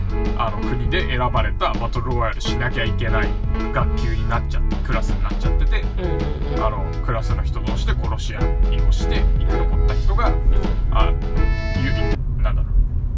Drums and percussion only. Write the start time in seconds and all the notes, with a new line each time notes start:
0.09 closed hi-hat
0.25 snare, closed hi-hat
0.48 snare
0.63 snare, closed hi-hat
1.00 closed hi-hat
1.37 kick, closed hi-hat
1.74 snare, closed hi-hat
1.95 closed hi-hat
2.11 kick, closed hi-hat
2.33 closed hi-hat
2.48 kick, closed hi-hat
2.71 snare
2.86 closed hi-hat
3.08 snare
3.22 snare, closed hi-hat
3.43 kick
3.60 closed hi-hat
3.81 kick
3.97 open hi-hat
4.34 closed hi-hat
4.71 snare, closed hi-hat
4.92 snare, closed hi-hat
5.08 snare, closed hi-hat
5.30 snare, closed hi-hat
5.45 kick, closed hi-hat
5.67 closed hi-hat
5.83 snare, closed hi-hat
6.04 closed hi-hat
6.20 snare, closed hi-hat
6.42 snare
6.57 snare, closed hi-hat
6.94 closed hi-hat
7.30 kick, closed hi-hat
7.67 snare, closed hi-hat
7.88 closed hi-hat
8.04 kick, closed hi-hat
8.25 closed hi-hat
8.41 kick, closed hi-hat
8.63 snare
8.79 closed hi-hat
9.01 snare
9.15 snare, closed hi-hat
9.36 kick
9.52 closed hi-hat
9.73 kick
9.89 open hi-hat
10.26 closed hi-hat
10.63 snare, closed hi-hat
11.00 closed hi-hat
11.22 snare
11.37 kick, closed hi-hat
11.58 closed hi-hat
11.74 snare, closed hi-hat
11.96 closed hi-hat
12.11 snare, closed hi-hat